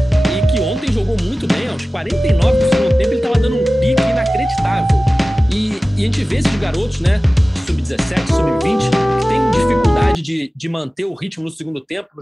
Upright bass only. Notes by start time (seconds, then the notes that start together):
Already playing: B1
0.25 G#1
0.88 G1
1.37 F#1
2.11 E1
2.42 F#1
2.73 D#2
3.35 D2
3.83 B1
4.58 A1
4.90 B1
5.20 G#1
5.82 G1
6.31 F#1
7.06 E2
7.37 F#2
7.68 D#2
7.99 A#1
8.30 D2
8.79 B1
9.53 F#1
9.85 G1